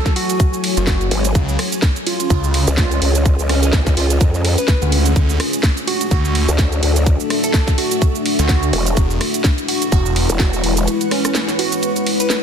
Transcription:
Already playing: ambient pad F#3 E4 F#4 A4 C#5 G#5
0.05 kick, snare, closed hi-hat, shaker
0.16 synth pluck F#4, open hi-hat, ride
0.30 synth pluck F#4, closed hi-hat, shaker
0.40 kick, closed hi-hat, shaker
0.53 shaker
0.64 open hi-hat, ride
0.77 detuned saw bass F#1, synth pluck F#4, closed hi-hat, shaker
0.87 kick, snare, closed hi-hat, shaker
1.01 closed hi-hat, shaker
1.11 wobble bass G#1, open hi-hat, ride
1.25 closed hi-hat, shaker
1.35 detuned saw bass C#2, ambient pad G#3 C#4 F4 C#5, kick, closed hi-hat, shaker
1.49 shaker
1.58 ambient pad G#4, cross-stick, open hi-hat, ride
1.72 closed hi-hat, shaker
1.82 kick, snare, closed hi-hat, shaker
1.96 closed hi-hat, shaker
2.07 synth pluck F4, open hi-hat, ride
2.20 closed hi-hat, shaker
2.30 detuned saw bass C#2, synth pluck F4, kick, closed hi-hat, shaker
2.44 shaker
2.54 open hi-hat, ride
2.68 wobble bass C#2, closed hi-hat, shaker
2.77 synth pluck F4, kick, snare, closed hi-hat, shaker
2.91 synth pluck F4, closed hi-hat, shaker
3.02 wobble bass C#2, open hi-hat, ride
3.15 closed hi-hat, shaker
3.26 ambient pad B4, kick, closed hi-hat, shaker
3.39 wobble bass C#2, shaker
3.49 synth pluck C#4, cross-stick, open hi-hat, ride
3.63 synth pluck C#4, closed hi-hat, shaker
3.73 wobble bass C#2, kick, snare, closed hi-hat, shaker
3.86 kick, snare, closed hi-hat, shaker
3.97 wobble bass C#2, synth pluck F4, open hi-hat, ride
4.10 closed hi-hat, shaker
4.21 wobble bass F2, kick, closed hi-hat, shaker
4.34 shaker
4.45 open hi-hat, ride
4.58 synth pluck B4, closed hi-hat, shaker
4.68 kick, snare, closed hi-hat, shaker
4.82 detuned saw bass D2, closed hi-hat, shaker
4.92 open hi-hat, ride
5.06 closed hi-hat, shaker
5.16 detuned saw bass D2, ambient pad A3 D4 F#4, kick, closed hi-hat, shaker
5.30 shaker
5.40 ambient pad A4, cross-stick, open hi-hat, ride
5.53 closed hi-hat, shaker
5.63 kick, snare, closed hi-hat, shaker
5.77 closed hi-hat, shaker
5.87 synth pluck F#4, open hi-hat, ride
5.93 ambient pad E5
6.01 closed hi-hat, shaker
6.11 detuned saw bass D2, synth pluck F#4, kick, closed hi-hat, shaker
6.25 shaker
6.35 open hi-hat, ride
6.49 wobble bass D2, closed hi-hat, shaker
6.58 kick, snare, closed hi-hat, shaker
6.72 closed hi-hat, shaker
6.83 wobble bass D2, open hi-hat, ride
6.96 closed hi-hat, shaker
7.06 kick, closed hi-hat, shaker
7.20 shaker
7.30 cross-stick, open hi-hat, ride
7.44 synth pluck A4, closed hi-hat, shaker
7.54 kick, snare, closed hi-hat, shaker
7.67 kick, snare, closed hi-hat, shaker
7.78 synth pluck F#4, open hi-hat, ride
7.91 synth pluck F#4, closed hi-hat, shaker
8.02 kick, closed hi-hat, shaker
8.15 shaker
8.26 open hi-hat, ride
8.39 detuned saw bass D2, synth pluck F#4, closed hi-hat, shaker
8.49 kick, snare, closed hi-hat, shaker
8.63 closed hi-hat, shaker
8.73 wobble bass E1, open hi-hat, ride
8.87 closed hi-hat, shaker
8.97 detuned saw bass E1, ambient pad G#3 E4 B4, kick, closed hi-hat, shaker
9.10 shaker
9.21 cross-stick, open hi-hat, ride
9.34 closed hi-hat, shaker
9.44 ambient pad B4, kick, snare, closed hi-hat, shaker
9.58 closed hi-hat, shaker
9.68 synth pluck F#4, open hi-hat, ride
9.82 closed hi-hat, shaker
9.86 ambient pad F#5
9.92 detuned saw bass E1, synth pluck F#4, kick, closed hi-hat, shaker
10.06 shaker
10.16 open hi-hat, ride
10.30 wobble bass E1, closed hi-hat, shaker
10.39 synth pluck F#4, kick, snare, closed hi-hat, shaker
10.53 synth pluck F#4, closed hi-hat, shaker
10.64 wobble bass E1, open hi-hat, ride
10.77 closed hi-hat, shaker
10.87 ambient pad C#5, closed hi-hat, shaker
11.01 closed hi-hat, shaker
11.11 synth pluck C#4, cross-stick, open hi-hat, ride
11.25 synth pluck C#4, cross-stick, closed hi-hat, shaker
11.35 snare, closed hi-hat, shaker
11.48 snare, closed hi-hat, shaker
11.59 synth pluck F#4, open hi-hat, ride
11.72 closed hi-hat, shaker
11.83 closed hi-hat, shaker
11.96 closed hi-hat, shaker
12.07 open hi-hat, ride
12.20 synth pluck B4, closed hi-hat, shaker
12.30 snare, closed hi-hat, shaker

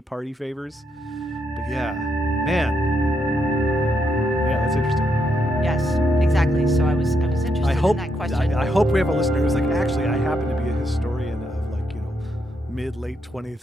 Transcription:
0.43 synth drone D2 A2, analog synth pad D4, synth texture A5
1.58 analog synth pad G4
2.09 analog synth pad C5 F5
4.06 analog synth pad D3
4.33 analog synth pad C4
4.64 analog synth pad F4
4.92 analog synth pad D#5
5.53 analog synth pad A#4
7.66 synth drone D2 A2, analog synth pad D4
7.83 analog synth pad G4
7.94 analog synth pad C5
8.07 analog synth pad F5

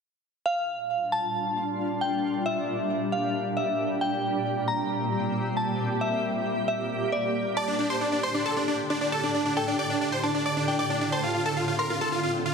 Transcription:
0.46 ambient pad A#2 G3 D4 F4, synth bell F5
1.12 synth bell A5
2.01 synth bell G5
2.23 ambient pad G4
2.46 synth bell E5
3.12 synth bell F5
3.57 synth bell E5
4.01 ambient pad C4, synth bell G5
4.68 synth bell A#5
5.57 synth bell A5
5.79 ambient pad A#3
6.01 synth bell E5
6.68 synth bell E5
7.12 synth bell D5
7.57 ambient pad A2 D3 D4, supersaw synth D5, synth bell A5, synth pluck D6
7.68 supersaw synth D4, synth pluck D5
7.79 supersaw synth D4, synth pluck D5
7.90 supersaw synth C5, synth pluck C6
8.01 supersaw synth D4, synth pluck D5
8.12 supersaw synth D4, synth pluck D5
8.23 supersaw synth C5, synth bell C6, synth pluck C6
8.34 supersaw synth D4, synth pluck D5
8.46 supersaw synth A4, synth pluck A5
8.57 supersaw synth D4, synth pluck D5
8.68 supersaw synth D4, synth pluck D5
8.90 supersaw synth D4, synth pluck D5
9.01 supersaw synth D4, synth pluck D5
9.12 supersaw synth A4, synth bell A5, synth pluck A5
9.23 supersaw synth D4, synth pluck D5
9.34 supersaw synth D4, synth pluck D5
9.46 supersaw synth D4, synth pluck D5
9.57 supersaw synth A4, synth bell G5, synth pluck A5
9.68 supersaw synth D4, synth pluck D5
9.79 supersaw synth D5, synth pluck D6
9.90 supersaw synth D4, synth pluck D5
10.01 supersaw synth D4, synth pluck D5
10.12 supersaw synth C5, synth pluck C6
10.23 supersaw synth D4, synth pluck D5, synth bell A5
10.34 supersaw synth D4, synth pluck D5
10.46 supersaw synth D5, synth pluck D6
10.57 supersaw synth D4, synth pluck D5
10.68 supersaw synth D4, synth pluck D5, synth bell G5
10.79 supersaw synth D5, synth pluck D6
10.90 supersaw synth D4, synth pluck D5
11.01 supersaw synth D4, synth pluck D5
11.12 ambient pad C4 F4, supersaw synth C5, synth bell A5, synth pluck C6
11.23 supersaw synth F4, synth pluck F5
11.35 supersaw synth F4, synth pluck F5
11.46 supersaw synth A4, synth pluck A5
11.57 supersaw synth F4, synth pluck F5
11.68 supersaw synth F4, synth pluck F5
11.79 supersaw synth A#4, synth pluck A#5, synth bell C6
11.90 supersaw synth F4, synth pluck F5
12.01 supersaw synth A4, synth pluck A5
12.12 supersaw synth F4, synth pluck F5
12.23 supersaw synth F4, synth pluck F5
12.46 supersaw synth F4, synth pluck F5

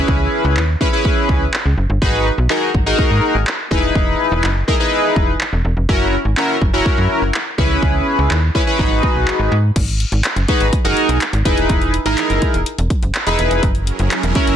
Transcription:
Already playing: analog polysynth C#4 E4 G#4 B4
0.08 fm bass C#2, kick
0.45 fm bass C#2
0.57 fm bass D#2, clap
0.81 analog polysynth C#4 E4 G#4 B4, kick
0.93 analog polysynth C#4 E4 G#4 B4
1.05 kick
1.29 fm bass C#2, kick
1.54 clap
1.65 fm bass C#2
1.78 fm bass F#1
1.90 fm bass G1
2.02 fm bass G#1, analog polysynth D#4 F#4 G#4 B4, kick
2.38 fm bass B1
2.50 analog polysynth D#4 F#4 G#4 A#4, clap
2.75 fm bass G#1, kick
2.86 analog polysynth D#4 F#4 G#4 A#4
2.99 fm bass G#2, kick
3.11 fm bass G#2
3.35 fm bass G#1
3.47 clap
3.71 fm bass E1, analog polysynth D#4 E4 G#4 B4, kick
3.95 fm bass E1, kick
4.32 fm bass E1
4.44 fm bass F#1, clap
4.68 analog polysynth D#4 E4 G#4 A#4, kick
4.80 analog polysynth D#4 E4 G#4 B4
5.16 fm bass E1, kick
5.41 clap
5.53 fm bass E1
5.65 fm bass E1
5.77 fm bass F1
5.89 analog polysynth C#4 E4 F#4 A#4, kick
6.25 fm bass G#1
6.37 analog polysynth C#4 E4 F#4 A#4, clap
6.62 fm bass F#1, kick
6.73 analog polysynth C#4 E4 F#4 A#4
6.86 fm bass F#2, kick
6.98 fm bass F#2
7.22 fm bass F#1
7.34 clap
7.58 fm bass C#2, analog polysynth C#4 E4 G#4 B4, kick
7.83 fm bass C#2, kick
8.19 fm bass C#2
8.31 fm bass D#2, clap
8.55 analog polysynth C#4 E4 G#4 B4, kick
8.67 analog polysynth C#4 E4 G#4 B4
8.79 fm bass G#1, analog polysynth D#4 F#4 G#4 B4, kick
8.91 fm bass G#1
9.03 kick
9.15 fm bass B1
9.28 clap
9.39 fm bass G#1
9.52 fm bass G#2
9.76 fm bass G#1, kick, closed hi-hat, crash
9.88 closed hi-hat
10.00 closed hi-hat
10.12 fm bass G#1, closed hi-hat
10.24 clap, closed hi-hat
10.36 fm bass F#1, closed hi-hat
10.48 analog polysynth D#4 F#4 G#4 B4, kick, closed hi-hat
10.61 fm bass G#1, closed hi-hat
10.73 kick, closed hi-hat
10.85 fm bass F#1, analog polysynth D#4 F#4 G#4 A#4, closed hi-hat
10.97 closed hi-hat
11.09 fm bass B1, closed hi-hat
11.21 clap, closed hi-hat
11.33 fm bass G#1, closed hi-hat
11.45 analog polysynth D#4 E4 G#4 B4, kick, closed hi-hat
11.57 fm bass D#1, closed hi-hat
11.70 fm bass E1, kick, closed hi-hat
11.82 closed hi-hat
11.94 closed hi-hat
12.06 fm bass G#1, analog polysynth D#4 E4 G#4 A#4, closed hi-hat
12.18 clap, closed hi-hat
12.30 fm bass F#1, closed hi-hat
12.42 kick, closed hi-hat
12.54 fm bass E1, closed hi-hat
12.66 closed hi-hat
12.78 fm bass E1, closed hi-hat
12.90 kick, closed hi-hat
13.03 fm bass F#1, closed hi-hat
13.14 clap, closed hi-hat
13.27 fm bass E1, analog polysynth D#4 E4 G#4 B4, closed hi-hat
13.39 fm bass E1, closed hi-hat
13.51 fm bass F1, closed hi-hat
13.63 fm bass F#1, supersaw synth F#3 C#4 E4 G#4 A#4, kick, closed hi-hat
13.75 closed hi-hat
13.87 closed hi-hat
13.99 fm bass F#1, closed hi-hat
14.11 clap, closed hi-hat
14.23 fm bass E1, closed hi-hat
14.35 analog polysynth C#4 E4 F#4 A#4, kick, closed hi-hat
14.47 fm bass F#1, closed hi-hat

